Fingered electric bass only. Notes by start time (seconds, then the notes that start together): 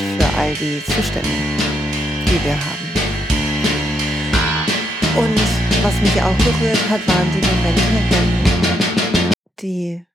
Already playing: G2
0.21 G1
0.88 G1
1.23 D2
2.27 G1
2.95 G1
3.30 D2
4.33 D#2
5.02 D#2
5.37 A#1
6.39 D#2
7.08 D#2
7.43 A#1
8.46 F2
9.14 F2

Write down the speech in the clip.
für all die Zustände, die wir haben. Und was mich auch gerührt hat, waren die Momente, wenn die